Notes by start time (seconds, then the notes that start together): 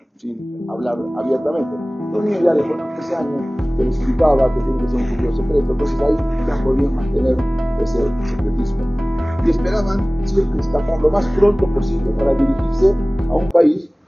0.39 E3
0.59 G3
0.78 B3
0.99 E4
1.19 E5
1.39 E4
1.59 B3
1.79 G3
2.00 E3
2.19 G3
2.39 B3
2.59 E4
2.79 E5
2.99 E4
3.19 B3
3.39 G3
3.59 E1 E3
3.79 G3
4.00 B3
4.19 E1 E4
4.39 E5
4.60 E4
4.79 B3
4.99 G3
5.19 E1 E3
5.39 G3
5.59 B3
5.79 E4
5.99 E5
6.19 E1 E4
6.38 B3
6.59 G3
6.79 E1 E3
6.99 G3
7.19 B1 B3
7.39 E1 E4
7.58 E5
7.79 E4
7.99 B3
8.19 G3
8.39 E1 E3
8.59 G3
8.79 B3
8.99 E4
9.18 E2 E5
9.39 E1 E4
9.58 B3
9.79 G3
9.99 E1 E3
10.19 G3
10.40 B3
10.59 E1 E4
10.79 E5
10.99 E4
11.19 B3
11.39 G3
11.59 E1 E3
11.79 G3
11.99 B3
12.19 E4
12.39 E5
12.59 E1 E4
12.78 B3
12.99 G3
13.19 E1 E3
13.39 G3